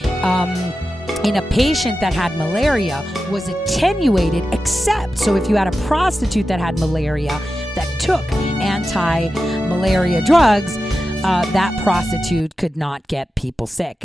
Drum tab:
CC |x---------------|----------------|----------------|
HH |--x-x-x-x-xxx-x-|x-x-x-x-x-x-x-xx|x-x-x-x-x-xxx-x-|
SD |----r-------r---|----r-------r---|----r-------r---|
BD |o-----o-o-o-----|o-----o-o-------|o-----o-o-o-----|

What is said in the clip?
um, in a patient that had malaria was attenuated except so if you had a prostitute that had malaria that took anti-malaria drugs uh, that prostitute could not get people sick.